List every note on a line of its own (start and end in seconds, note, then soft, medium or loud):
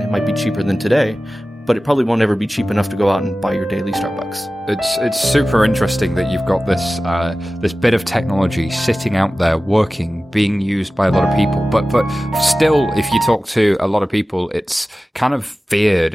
0.00 2.53 A#2 soft
0.00 0.16 D#5 medium
0.00 2.59 F5 medium
0.16 2.58 D#3 soft
0.16 2.16 D5 medium
2.57 5.18 G2 soft
3.01 3.48 B4 medium
3.47 3.94 C5 medium
3.93 5.19 D4 soft
3.93 5.19 A4 soft
3.93 4.79 G5 medium
4.79 5.22 E5 medium
5.22 6.64 C2 soft
5.22 6.64 C4 soft
5.22 6.64 G#4 soft
5.22 5.69 D5 medium
5.68 6.17 C5 medium
6.16 6.67 E5 medium
6.67 11.11 F2 soft
6.67 10.68 F5 medium
8.18 11.14 C3 soft
8.69 11.10 E5 soft
8.69 11.11 A5 soft
8.76 11.13 C6 soft
8.76 11.14 G6 soft
11.08 13.35 C#2 soft
11.08 13.35 F3 soft
11.08 13.35 G#3 soft
11.08 13.35 C#4 soft
11.13 13.35 D#4 soft
11.13 11.91 D#5 medium
11.13 11.91 F5 medium
11.13 11.95 G#5 medium
11.94 12.34 C#6 medium
12.33 12.71 D#5 medium
12.33 12.71 F5 medium
12.33 12.73 A#5 medium
12.73 13.13 G#5 medium
13.12 13.35 A#5 medium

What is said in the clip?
It might be cheaper than today, but it probably won't ever be cheap enough to go out and buy your daily Starbucks. It's it's super interesting that you've got this uh, this bit of technology sitting out there working, being used by a lot of people. But but still, if you talk to a lot of people, it's kind of feared